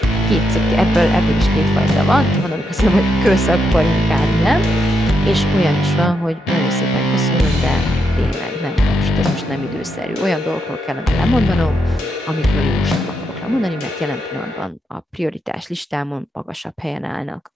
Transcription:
<<
  \new Staff \with { instrumentName = "Distorted electric guitar" } { \clef bass \time 4/4 \key e \minor \tempo 4 = 65 <a, e a>4. <g, d g>4 r8 <c g c'>4 | <a, e a>4. <g, d g>4 r8 <c g c'>4 | r1 | r1 | }
  \new Staff \with { instrumentName = "Distorted electric guitar" } { \clef bass \time 4/4 \key e \minor <a, e a>4. <g, d g>4 r8 <c g c'>4 | <a, e a>4. <g, d g>4 r8 <c g c'>4 | <e, b, e>8 <e, b,>8 r8 <g, d g>8 r2 | <e, b, e>8 <e, b,>8 r8 <g, d g>8 r2 | }
  \new Staff \with { instrumentName = "Fingered electric bass" } { \clef bass \time 4/4 \key e \minor a,,4. g,,4 r8 c,4 | a,,4. g,,8 r2 | e,,8 e,,8 r8 g,,8 r2 | e,,8 e,,8 r8 g,,8 r2 | }
  \new DrumStaff \with { instrumentName = "Drums" } \drummode { \time 4/4 <cymc bd>8 cymc8 cymc8 <cymc bd>8 <cymc sn>8 cymc8 <cymc bd>8 cymc8 | <cymc bd>8 cymc8 cymc8 <cymc bd>8 r4 r4 | <cymc bd>4 cymc8 bd8 <cymc sn>4 cymc4 | <cymc bd>4 cymc8 bd8 <cymc sn>4 cymc4 | }
>>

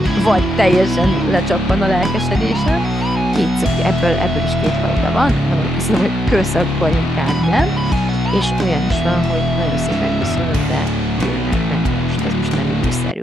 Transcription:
<<
  \new Staff \with { instrumentName = "Lead electric guitar" } { \time 4/4 \key d \lydian \tempo 4 = 92 e'2 r4 b''16 gis''16 fis''16 b''16 | gis''16 fis''16 b''16 gis''16 fis''8 e''2~ e''8~ | e''8 r2 r8 b''16 gis''16 fis''16 b''16 | gis''16 fis''16 b''16 gis''16 fis''8 e''2~ e''8 |
r1 | }
  \new Staff \with { instrumentName = "Distorted electric guitar" } { \clef bass \time 4/4 \key d \lydian <cis, gis, cis>8 <e, b, e>8 <b, fis b>8 <cis, gis, cis>4 <e, b, e>4 <cis, gis, cis>8 | <b, fis b>4. <e, b, e>4. <cis, gis, cis>8 <e, b, e>8 | <cis, gis, cis>8 <e, b, e>8 <b, fis b>8 <cis, gis, cis>4 <e, b, e>4 <cis, gis, cis>8 | <b, fis b>4. <e, b, e>4. <cis, gis, cis>8 <e, b, e>8 |
<d, a, d>4 <b, fis b>8 <a, e a>8 <e, b, e>8 <d, a, d>4 <e, b, e>8 | }
  \new Staff \with { instrumentName = "Distorted electric guitar" } { \clef bass \time 4/4 \key d \lydian <cis, gis, cis>8 <e, b, e>8 <b, fis b>8 <cis, gis, cis>4 <e, b, e>4 <cis, gis, cis>8 | <b, fis b>4. <e, b, e>4. <cis, gis, cis>8 <e, b, e>8 | <cis, gis, cis>8 <e, b, e>8 <b, fis b>8 <cis, gis, cis>4 <e, b, e>4 <cis, gis, cis>8 | <b, fis b>4. <e, b, e>4. <cis, gis, cis>8 <e, b, e>8 |
<d, a, d>4 <b, fis b>8 <a, e a>8 <e, b, e>8 <d, a, d>4 <e, b, e>8 | }
  \new Staff \with { instrumentName = "Distorted electric guitar" } { \clef bass \time 4/4 \key d \lydian <cis, gis, cis>8 <e, b, e>8 <b, fis b>8 <cis, gis, cis>4 <e, b, e>4 <cis, gis, cis>8 | <b, fis b>4. <e, b, e>4. <cis, gis, cis>8 <e, b, e>8 | <cis, gis, cis>8 <e, b, e>8 <b, fis b>8 <cis, gis, cis>4 <e, b, e>4 <cis, gis, cis>8 | <b, fis b>4. <e, b, e>4. <cis, gis, cis>8 <e, b, e>8 |
<d, a, d>4 <b, fis b>8 <a, e a>8 <e, b, e>8 <d, a, d>4 <e, b, e>8 | }
  \new Staff \with { instrumentName = "Picked electric bass" } { \clef bass \time 4/4 \key d \lydian cis,,8 e,,8 b,,8 cis,,4 e,,4 cis,,8 | b,,4. e,,4. cis,,8 e,,8 | cis,,8 e,,8 b,,8 cis,,4 e,,4 cis,,8 | b,,4. e,,4. cis,,8 e,,8 |
d,,4 b,,8 a,,8 e,,8 d,,4 e,,8 | }
  \new DrumStaff \with { instrumentName = "Drums" } \drummode { \time 4/4 <cymc bd>8 bd8 <cymc sn>8 bd8 cymc8 bd8 <cymc sn>8 bd16 sn16 | <cymc bd>4 <cymc sn>8 <cymc bd>8 cymc4 <cymc sn>8 bd8 | <cymc bd>4 <cymc sn>8 bd8 cymc8 bd8 <cymc sn>8 bd8 | <cymc bd>4 <cymc sn>8 bd8 cymc4 sn8 toml16 tomfh16 |
<cymc bd>8 cymr8 <cymr sn>8 <bd cymr>8 <bd cymr>8 cymr8 <cymr sn>8 <bd cymr>8 | }
>>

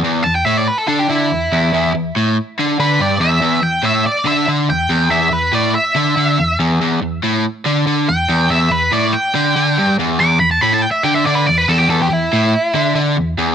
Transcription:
<<
  \new Staff \with { instrumentName = "Lead electric guitar" } { \time 4/4 \key e \minor \tempo 4 = 142 r8 a''16 g''16 e''16 d''16 b'16 a'16 a'16 g'16 e'4.~ | e'8 r2 b'8 d''8 e''8~ | e''8 g''8 e''8 d''8 e''8 r8 g''4 | e''8 b'8 d''8 e''2 r8 |
r2. g''4 | e''8 b'8 d''8 g''2 r8 | d'''8 b''16 a''16 b''16 a''16 g''16 e''16 g''16 e''16 d''16 b'16 d''16 b'16 a'16 g'16 | a'16 g'16 e'2 r4. | }
  \new Staff \with { instrumentName = "Overdriven electric guitar" } { \clef bass \time 4/4 \key e \minor e,8 e,8 a,8 r8 d8 d8 e,8 e,8 | e,8 e,8 a,8 r8 d8 d8 g,8 e,8 | e,8 e,8 a,8 r8 d8 d8 e,8 e,8 | e,8 e,8 a,8 r8 d8 d8 e,8 e,8 |
e,8 e,8 a,8 r8 d8 d8 e,8 e,8 | e,8 e,8 a,8 r8 d8 d8 g,8 e,8 | e,8 e,8 a,8 r8 d8 d8 e,8 e,8 | e,8 e,8 a,8 r8 d8 d8 e,8 e,8 | }
>>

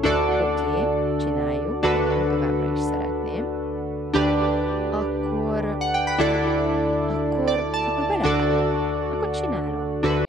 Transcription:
\new Staff \with { instrumentName = "Synth keys" } { \time 4/4 \key d \major \tempo 4 = 117 << { r1 | r1 | r2. r16 fis''16 g''16 b''16~ | b''16 r2 r16 d''8 a''4 |
r1 | } \\ { <d, d d' fis' a' d''>2.~ <d, d d' fis' a' d''>8 <d, d d' fis' a' b'>8~ | <d, d d' fis' a' b'>2.~ <d, d d' fis' a' b'>8 r8 | <d, d d' g' b' d''>1 | <d, d d' e' a' d''>1 |
<d, d d' fis' a' d''>2.~ <d, d d' fis' a' d''>8 <d, d d' fis' a' b'>8 | } >> }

